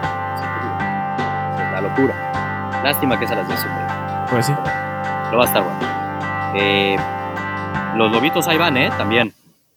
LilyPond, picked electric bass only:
\new Staff \with { instrumentName = "Picked electric bass" } { \clef bass \time 6/8 \tempo 4. = 52 g,,4 g,16 r16 g,,4 g,,16 r16 | g,,4 g,16 r16 g,,4 g,,16 r16 | g,,4 g,16 r16 g,,4 g,,16 r16 | g,,4 g,16 r16 g,,4 g,,16 r16 | }